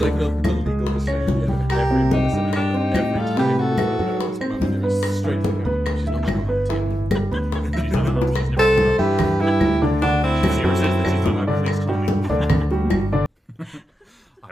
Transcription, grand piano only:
X:1
M:4/4
L:1/8
Q:1/4=144
K:G
V:1 name="Grand piano"
[D,D]2 [=F,=F] [_A,_A]2 [^C^c]2 [G,G]- | [G,G] [C,C]2 [G,G]2 [Cc]2 [G,G] | [C,C]2 [E,E] [F,F]2 [Cc]2 [B,B]- | [B,B] [E,E]2 [B,B]2 [Ee]2 [B,B] |
[E,E]2 [G,G] [B,B]2 [Ee]2 [B,B] | z [G,Gc]2 [E,Ee]2 [G,GB]2 [D,Dd] | [D,Dd]2 [F,FA] [F,FA]2 [F,FA]2 [D,Dd]- | [D,Dd] [G,FG]2 [D,Dd]2 [G,FG]2 [D,Dd] |]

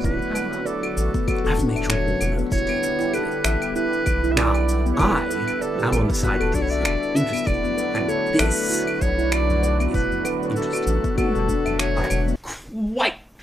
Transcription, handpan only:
X:1
M:4/4
L:1/16
Q:"Swing 16ths" 1/4=97
K:D
V:1 name="Handpan"
E z B z d F z B, F A D e4 B, | E B, B E A z e2 E z2 E d z2 B, | E z B z d G z B, F A D e4 B, | E B, B E A z e2 E z2 E d z d B, |
E z B z2 F z B, F A D e4 B, |]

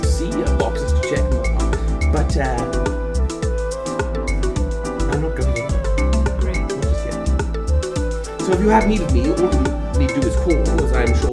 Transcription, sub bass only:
X:1
M:4/4
L:1/16
Q:"Swing 16ths" 1/4=106
K:Clyd
V:1 name="Sub bass" clef=bass
D,, z2 C,, z2 D,, z C,, z A,,,4 D,, C,, | C,, z2 G,,, z2 C,, z6 z G,,, z | C,, z2 G,,, z2 C,, z G,,,2 C,,4 G,,, z | D,, z2 C,, z2 D,, z6 z D,,, z |
D,, z2 C,, z2 D,, z C,, z A,,,4 D,, C,, |]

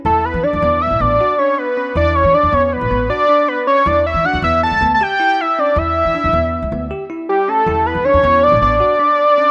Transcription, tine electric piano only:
X:1
M:5/4
L:1/8
Q:1/4=158
K:Edor
V:1 name="Tine electric piano"
E2 D B,2 B, F D2 C | E2 D B,2 B, F D2 C | E2 D B,2 B, G E2 C | E2 D B,2 B, G E2 C |
E2 D B,2 B, F D2 C |]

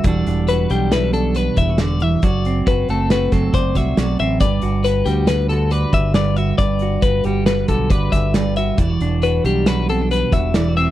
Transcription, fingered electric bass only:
X:1
M:5/4
L:1/8
Q:1/4=137
K:G
V:1 name="Fingered electric bass" clef=bass
E,,, E,,,2 B,,,4 E,,,3 | F,,,2 F,,, F,,,2 F,,, F,,, C,, B,,, A,,, | G,,, G,,,2 D,,4 G,,,3 | G,,,2 G,,, G,,,2 B,,, G,,, G,,,3 |
E,,, E,,,2 B,,,4 E,,,3 |]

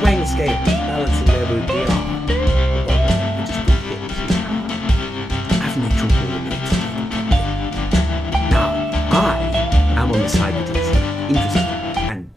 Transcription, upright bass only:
X:1
M:4/4
L:1/8
Q:"Swing" 1/4=99
K:C
V:1 name="Upright bass" clef=bass
C,, C,, D,, D,, F,, F,, D,, D,, | C,, C,, G,, G,, G,, G,, E,,2 | G,, G,, A,, A,, C, C, A,, A,, | G,,, G,,, D,, D,, D,, D,, B,,,2 |
D,, D,, E,, E,, G,, G,, E,, E,,, |]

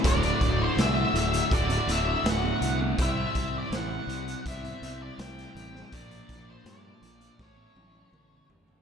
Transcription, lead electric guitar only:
X:1
M:4/4
L:1/16
Q:1/4=82
K:Dmix
V:1 name="Lead electric guitar"
d3 c e2 e2 d2 e2 f3 z | e3 d f4 e3 d g4 | d3 c d4 ^c6 z2 |]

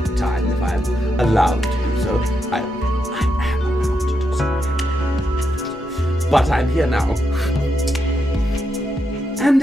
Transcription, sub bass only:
X:1
M:4/4
L:1/8
Q:"Swing 16ths" 1/4=76
K:C#phr
V:1 name="Sub bass" clef=bass
B,,,2 B,,,4 z B,,, | C,,2 C,,4 z E,, | C,,2 C,,3 G,,, z2 |]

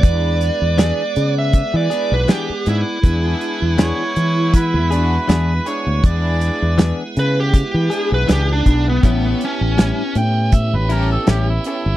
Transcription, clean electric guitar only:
X:1
M:4/4
L:1/8
Q:"Swing 16ths" 1/4=80
K:Emix
V:1 name="Clean electric guitar"
z2 [E,B,DG] z2 [B,DG] [E,B,DG] z | z2 [E,B,DG] z2 [B,DG] [E,B,DG] z | z2 [E,B,DG] z2 [B,DG] [E,B,DG] z | [A,,=G,CE] z [A,,G,CE] z2 [G,CE] [A,,G,CE] z |]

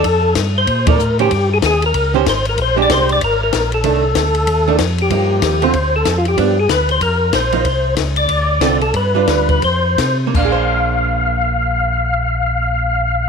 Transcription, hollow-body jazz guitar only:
X:1
M:4/4
L:1/8
Q:"Swing" 1/4=189
K:Bbmix
V:1 name="Hollow-body jazz guitar"
z4 z [F,E=Ad] z [E,_DGc] | z4 z [E,_DGc] z2 | z [A,DG]3 z4 | [E,=A,D] z4 [E,A,D] z2 |
[F,B,E]3 [D,=A,CF] z4 | [F,=B,D] z6 [F,_B,E] | z6 [D,CF=A] z | z [G,DF=B]3 z4 |
[B,DAc]8- | [B,DAc]8 |]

